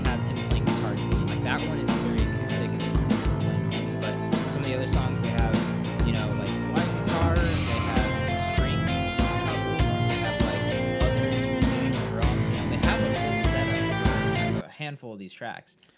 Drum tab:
CC |----------------|----------------|----------------|x---------------|
HH |x-x-x-x-x-x-x-x-|x-x-x-x-x-x-x-x-|x-x-x-x-x-x-x---|--x-x-x-x-x-x-x-|
SD |----o-------o---|----o-------o---|----o-------o-o-|----o-------o---|
FT |----------------|----------------|---------------o|----------------|
BD |o--o---o------o-|---o-o----------|o--o---o--------|o---o---o---o---|

CC |----------------|----------------|
HH |x-x-x-x-x-x-x-x-|x-x-x-x-x-x-x-x-|
SD |----o-------o-o-|----o-------o---|
FT |----------------|----------------|
BD |o---o---o---o---|o---o---o---o---|